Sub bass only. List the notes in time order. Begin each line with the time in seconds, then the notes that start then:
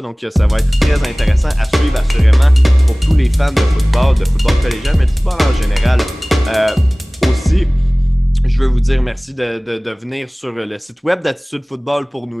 0.36 F1
0.73 F1
1.18 D#1
1.50 D#1
1.87 D#1
2.19 C2
2.56 C2
3.02 G#1
3.34 G#1
3.70 G#1
4.02 F1
4.39 F1
4.85 D#1
5.17 D#1
5.54 D#1
7.46 F1